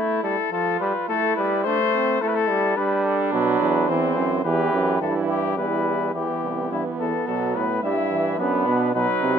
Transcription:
Already playing: A3 E4
0.23 G3 A4
0.52 F3 F4 A4
0.80 G3 B4
1.08 A3 E4 A4
1.36 G3 B4
1.64 A3 D4 C5
1.94 C4
2.21 A3 E4 A4
2.28 B4
2.35 A4
2.50 G3
2.77 G3 D4 B4
3.05 A4
3.32 B2 F#3 B4
3.60 E2
3.88 E2 E3 C4 C5
4.17 F#2
4.44 E2 E3 G4 B4
4.73 F#2
5.01 G2 E3 E4 A4
5.30 G4
5.57 E2 G3 E4 B4
6.14 E2 E3 B3 G4
6.43 C2
6.71 G2 E3 E4
7.00 E2 A4
7.27 B2 F#3 A4
7.55 A2 B4
7.83 G2 G3 E4 E5
8.11 E3
8.39 F#2 B3 D4 B4
8.66 B2
8.94 B2 F#3 D#4 B4
9.22 C3

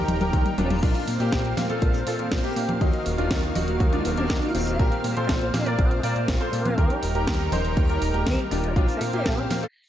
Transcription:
Already playing: D#3 G3 A#3 D#4 G4 A#4
0.08 D#1, closed hi-hat, mid tom
0.21 D#1 G4 A#4, closed hi-hat, mid tom
0.33 D#2, kick, closed hi-hat, mid tom
0.46 closed hi-hat, mid tom
0.58 D#1 G3 A#3 D4 D#4 F4 A#4, closed hi-hat, mid tom
0.70 D#1, closed hi-hat, mid tom
0.83 A#1 A#2 A#3 C4 D4 F4 A#4 F5, kick, closed hi-hat, crash
0.95 closed hi-hat
1.08 A#2, open hi-hat
1.20 A#2 A#3 G4, closed hi-hat
1.32 A#1, kick, snare, closed hi-hat
1.45 closed hi-hat
1.57 A#2, snare, open hi-hat, high conga
1.70 A#2 F4 A4, closed hi-hat
1.82 A#1, kick, closed hi-hat
1.94 closed hi-hat
2.07 A#2 F4 A4, open hi-hat
2.19 A#2, closed hi-hat
2.31 A#1, kick, snare, closed hi-hat
2.44 A#3 G4, closed hi-hat
2.56 A#2 C4 F4 A#4 F5, open hi-hat
2.69 A#2, closed hi-hat, high conga
2.81 D#2 D#3 F#3 A#3 D#4 F4 F#4 D#5, kick, closed hi-hat
2.93 closed hi-hat
3.06 D#1, open hi-hat
3.18 D#1 D4 F4, closed hi-hat
3.31 D#2, kick, snare, closed hi-hat
3.43 closed hi-hat
3.55 D#1 D#4 F#4, open hi-hat, high conga
3.68 D#1, closed hi-hat
3.80 D#2, kick, closed hi-hat
3.93 D4 F4, closed hi-hat
4.05 D#1, open hi-hat
4.17 D#1 A#3 D4, closed hi-hat
4.30 D#2, kick, snare, closed hi-hat
4.42 closed hi-hat
4.55 D#1 A#2 D#3 A#3 C4 F4 F#4 D#5, open hi-hat
4.67 D#1, closed hi-hat
4.79 A#1 A#2 A#3 C4 F4 G4 A#4 F5, kick, closed hi-hat
4.92 closed hi-hat
5.04 A#2, open hi-hat
5.17 A#2 A4 C5, closed hi-hat
5.29 A#1, kick, snare, closed hi-hat
5.41 closed hi-hat
5.54 A#2, snare, open hi-hat, high conga
5.66 A#2 A#4 D5, closed hi-hat
5.79 A#1, kick, closed hi-hat
5.91 closed hi-hat
6.03 A#2 A#4 D5, open hi-hat
6.16 A#2, closed hi-hat
6.28 A#1, kick, snare, closed hi-hat
6.41 A4 C5, closed hi-hat
6.53 A#2 C4 F4 A#4 F5, open hi-hat
6.65 A#2, closed hi-hat, high conga
6.78 D#2 D#3 G3 A#3 D#4 G4 A#4, kick, closed hi-hat
6.90 closed hi-hat
7.03 D#1, open hi-hat
7.15 D#1 G4 A#4, closed hi-hat
7.27 D#2, kick, snare, closed hi-hat
7.40 closed hi-hat
7.52 D#1 D#4 C5, open hi-hat, high conga
7.65 D#1, closed hi-hat
7.77 D#2, kick, closed hi-hat
7.89 G4 A#4, closed hi-hat
8.02 D#1, open hi-hat
8.14 D#1 G4 A#4, closed hi-hat
8.27 D#2, kick, snare, closed hi-hat
8.39 closed hi-hat
8.51 D#1 G3 A#3 D4 D#4 F4 A#4, open hi-hat
8.64 D#1, closed hi-hat
8.76 A#1 A#2 A#3 C4 D4 F4 A#4 F5, kick, closed hi-hat
8.89 closed hi-hat
9.01 A#2, open hi-hat
9.13 A#2 A#3 G4, closed hi-hat
9.26 A#1, kick, snare, closed hi-hat
9.38 closed hi-hat
9.50 A#2, snare, open hi-hat, high conga
9.63 A#2 F4 A4, closed hi-hat

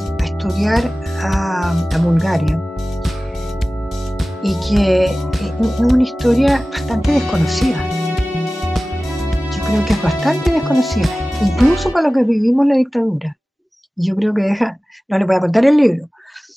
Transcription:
Already playing: E3 D4 G4 E5
0.06 D#2, closed hi-hat
0.19 E2, kick, closed hi-hat
0.48 E2, open hi-hat
0.63 closed hi-hat
0.76 D2, kick, snare, clap, closed hi-hat, tambourine
1.06 E2, open hi-hat
1.21 closed hi-hat
1.32 kick, closed hi-hat
1.62 E2, open hi-hat
1.78 closed hi-hat
1.91 D2, kick, snare, clap, closed hi-hat, tambourine
2.19 F#2 F#3 C#4 A4, open hi-hat
2.35 closed hi-hat
2.48 kick, closed hi-hat
2.76 F#1, open hi-hat
2.92 closed hi-hat
3.04 F#1, kick, snare, clap, closed hi-hat, tambourine
3.33 E1, open hi-hat
3.49 closed hi-hat
3.61 A1, kick, closed hi-hat
3.91 F#1, open hi-hat
4.07 closed hi-hat
4.19 F#2, kick, snare, clap, closed hi-hat, tambourine
4.47 E2, open hi-hat
4.63 C#2, closed hi-hat
4.76 D2 C#4 D4 F#4, kick, closed hi-hat
5.06 D2, open hi-hat
5.20 closed hi-hat
5.33 D2, kick, snare, clap, closed hi-hat, tambourine
5.62 C#2, open hi-hat
5.77 closed hi-hat
5.89 kick, closed hi-hat
6.19 D2, open hi-hat
6.34 closed hi-hat
6.48 A1, kick, snare, clap, closed hi-hat, tambourine
6.76 D2, snare, open hi-hat
6.91 D#2, closed hi-hat
7.04 E2 E3 G3 D4 F#4 F#5, kick, crash
7.33 E2, open hi-hat
7.48 closed hi-hat
7.61 kick, snare, clap, closed hi-hat, tambourine
7.79 E2
7.91 E3, open hi-hat
8.05 closed hi-hat
8.17 muted fingered electric bass stroke, kick, closed hi-hat
8.34 E3
8.47 open hi-hat
8.62 E2, closed hi-hat
8.76 kick, snare, clap, closed hi-hat, tambourine
8.92 E2
9.03 D2 D3 C#4 E4 E5, open hi-hat
9.19 C#2, closed hi-hat
9.33 D2, kick, closed hi-hat
9.61 D2, open hi-hat
9.77 closed hi-hat
9.90 kick, snare, clap, closed hi-hat, tambourine
10.06 D2
10.18 D3, open hi-hat
10.33 closed hi-hat
10.45 muted fingered electric bass stroke, kick, closed hi-hat
10.62 D3
10.75 open hi-hat
10.90 E2, closed hi-hat
11.03 F#4 F#5, kick, snare, clap, closed hi-hat, tambourine
11.20 D2
11.32 D2, snare, open hi-hat
11.47 D#2, closed hi-hat
11.60 E1 E3 B3 D4 F#4 G4 D5, kick, tambourine, crash

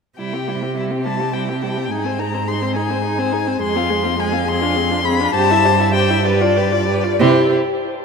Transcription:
0.18 C3 G3 E4 G5
0.33 C4 G4
0.48 G3 E4
0.62 C4 G4
0.76 G3 E4 E5
0.91 C4 G4
1.05 G3 E4 A5
1.20 C4 G4
1.33 G3 E4 G5
1.48 C4 G4
1.62 G3 E4 G5
1.77 C4 G4
1.90 G#2 D#4 G#4 G#5
2.05 C4 C5
2.19 D#4 G#4 A#5
2.34 C4 C5
2.48 D#4 G#4 C6
2.62 C4 C5
2.76 D#4 G#4 G#5
2.90 C4 C5
3.04 D#4 G#4
3.19 C4 C5
3.32 D#4 G#4
3.47 C4 C5
3.62 F2 G#3 G#4 C6
3.76 C4 F4
3.90 G#3 G#4
4.04 C4 F4
4.18 G#3 G#4 G#5
4.33 C4 F4
4.48 C4 G#4 C6
4.62 D4 F4
4.76 C4 G#4
4.91 D4 F4
5.05 C4 G#4 B5
5.20 D4 F4
5.34 G2 G4 C5 A5
5.50 E4 E5
5.65 G4 C5
5.80 E4 E5
5.94 G4 C5 G5
6.10 E4 E5
6.25 G4 B4 D5
6.41 F4 D5
6.57 G4 B4
6.72 F4 D5
6.88 G4 B4
7.04 F4 D5
7.20 C3 E4 G4 C5

